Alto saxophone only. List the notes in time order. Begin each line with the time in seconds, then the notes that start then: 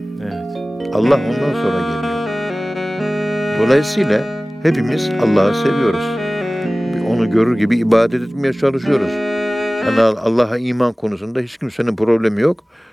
1.05 F#3
1.30 G#3
1.54 A#3
2.03 A#3
2.26 G#3
2.51 F#3
2.75 F#3
3.00 G#3
3.98 G#3
4.88 G#3
4.96 F#3
5.44 A#3
5.93 A#3
6.17 G#3
6.42 F#3
6.66 F3
8.85 G#3
9.83 C4